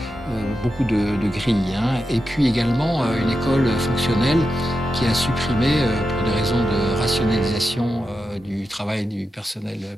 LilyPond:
<<
  \new Staff \with { instrumentName = "Pipe organ" } { \time 4/4 \key f \major \tempo 4 = 74 << { f''8 c''8 a''8 f'8 f''8 c''8 a''8 f'8 | <f, c a c' f' a'>1~ | <f, c a c' f' a'>1 | } \\ { f,8 c'16 r8. c'16 r16 c16 r16 c'16 r8. c'16 r16 | r1 | r1 | } >> }
  \new Staff \with { instrumentName = "Pipe organ" } { \clef bass \time 4/4 \key f \major f,,1 | f,,1~ | f,,1 | }
>>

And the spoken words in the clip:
beaucoup de, de grilles. Hein. Et puis également une école fonctionnelle qui a supprimé, euh, pour des raisons de rationalisation euh, du travail du personnel